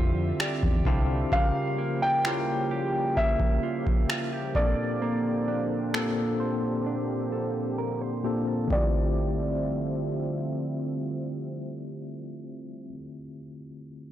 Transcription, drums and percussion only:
0.40 finger snap
0.63 kick
0.85 kick
1.32 kick
2.25 finger snap
3.17 kick
3.40 kick
3.87 kick
4.10 finger snap
4.55 kick
5.94 finger snap
8.71 kick

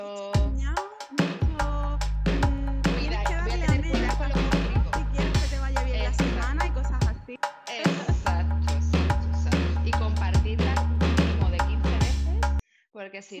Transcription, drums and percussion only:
0.33 kick, closed hi-hat, darbuka tek
0.77 closed hi-hat, darbuka tek
1.00 closed hi-hat, darbuka tek
1.18 snare, closed hi-hat, darbuka tek
1.41 kick, darbuka tek
1.59 closed hi-hat, darbuka tek
1.83 darbuka tek
2.01 closed hi-hat, darbuka tek
2.26 snare
2.43 kick, closed hi-hat, darbuka tek
2.67 darbuka tek
2.84 snare, closed hi-hat, darbuka tek
3.08 darbuka tek
3.26 closed hi-hat, darbuka tek
3.50 closed hi-hat, darbuka tek
3.68 kick, closed hi-hat, darbuka tek
3.93 snare
4.09 closed hi-hat, darbuka tek
4.33 snare, darbuka tek
4.51 snare, closed hi-hat, darbuka tek
4.75 kick, darbuka tek
4.93 closed hi-hat, darbuka tek
5.18 snare, darbuka tek
5.34 kick, open hi-hat, darbuka tek
5.76 closed hi-hat, darbuka tek
6.00 darbuka tek
6.18 snare, closed hi-hat, darbuka tek
6.42 closed hi-hat, darbuka tek
6.60 closed hi-hat, darbuka tek
6.84 darbuka tek
7.01 kick, closed hi-hat, darbuka tek
7.43 closed hi-hat, darbuka tek
7.67 closed hi-hat, darbuka tek
7.84 snare, closed hi-hat, darbuka tek
8.08 kick, darbuka tek
8.26 closed hi-hat, darbuka tek
8.51 darbuka tek
8.67 closed hi-hat, darbuka tek
8.93 snare
9.10 kick, closed hi-hat, darbuka tek
9.34 darbuka tek
9.52 snare, closed hi-hat, darbuka tek
9.76 darbuka tek
9.93 closed hi-hat, darbuka tek
10.16 closed hi-hat, darbuka tek
10.34 kick, closed hi-hat, darbuka tek
10.59 snare
10.76 closed hi-hat, darbuka tek
11.01 snare, darbuka tek
11.17 snare, closed hi-hat, darbuka tek
11.41 kick, darbuka tek
11.59 closed hi-hat, darbuka tek
11.84 snare, darbuka tek
12.00 kick, open hi-hat, darbuka tek
12.43 closed hi-hat, darbuka tek

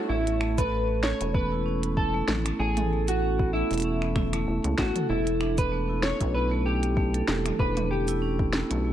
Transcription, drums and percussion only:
0.27 closed hi-hat
0.41 finger snap
0.58 kick, closed hi-hat, cabasa
1.03 snare
1.21 closed hi-hat
1.34 kick
1.83 closed hi-hat
1.97 kick
2.28 snare, mid tom
2.46 finger snap, closed hi-hat
2.77 closed hi-hat, mid tom
3.08 closed hi-hat, cabasa
3.39 kick
3.71 closed hi-hat
3.73 closed hi-hat
3.78 closed hi-hat
3.80 closed hi-hat
3.82 closed hi-hat
4.02 finger snap
4.16 finger snap, kick, mid tom
4.33 finger snap, closed hi-hat
4.64 closed hi-hat
4.78 finger snap, kick, snare
4.96 closed hi-hat, mid tom
5.27 closed hi-hat
5.41 finger snap
5.58 kick, closed hi-hat, cabasa
6.03 snare
6.21 kick, closed hi-hat
6.83 closed hi-hat
6.97 kick
7.14 closed hi-hat
7.28 snare
7.46 finger snap, closed hi-hat, mid tom
7.59 kick
7.77 closed hi-hat, mid tom
8.08 closed hi-hat, cabasa
8.39 kick
8.53 snare
8.71 closed hi-hat

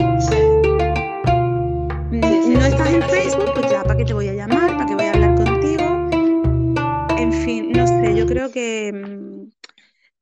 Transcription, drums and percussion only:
0.28 darbuka tek
0.93 darbuka ka
1.24 darbuka dum
1.90 darbuka tek
2.55 darbuka dum
2.87 darbuka tek
3.52 darbuka ka
3.85 darbuka dum
4.50 darbuka tek
4.82 darbuka ka
5.14 darbuka dum
5.48 darbuka tek
6.13 darbuka ka
6.44 darbuka dum
7.09 darbuka tek
7.74 darbuka dum
8.06 darbuka tek

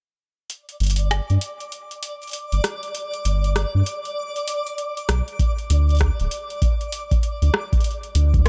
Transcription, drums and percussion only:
0.50 closed hi-hat
0.69 closed hi-hat
0.80 closed hi-hat
0.83 closed hi-hat
0.87 closed hi-hat
0.90 closed hi-hat
0.96 closed hi-hat
0.99 closed hi-hat
1.11 cross-stick, closed hi-hat
1.30 closed hi-hat
1.41 closed hi-hat
1.60 closed hi-hat
1.72 closed hi-hat
1.91 closed hi-hat
2.03 closed hi-hat
2.22 closed hi-hat
2.24 closed hi-hat
2.27 closed hi-hat
2.29 closed hi-hat
2.31 closed hi-hat
2.33 closed hi-hat
2.52 closed hi-hat
2.64 cross-stick, closed hi-hat
2.83 closed hi-hat
2.95 closed hi-hat
3.14 closed hi-hat
3.25 closed hi-hat
3.44 closed hi-hat
3.56 cross-stick, closed hi-hat
3.86 closed hi-hat
4.05 closed hi-hat
4.36 closed hi-hat
4.48 closed hi-hat
4.67 closed hi-hat
4.78 closed hi-hat
4.97 closed hi-hat
5.09 cross-stick, closed hi-hat
5.28 closed hi-hat
5.39 kick, closed hi-hat
5.58 closed hi-hat
5.70 closed hi-hat
5.89 closed hi-hat
5.91 closed hi-hat
5.95 closed hi-hat
5.97 closed hi-hat
5.99 kick, cross-stick, closed hi-hat
6.01 closed hi-hat
6.20 closed hi-hat
6.31 closed hi-hat
6.50 closed hi-hat
6.62 kick, closed hi-hat
6.81 closed hi-hat
6.92 closed hi-hat
7.11 kick, closed hi-hat
7.23 closed hi-hat
7.42 closed hi-hat
7.54 cross-stick
7.73 kick, closed hi-hat
7.80 closed hi-hat
7.84 closed hi-hat
7.91 closed hi-hat
8.03 closed hi-hat
8.15 closed hi-hat
8.34 kick, closed hi-hat

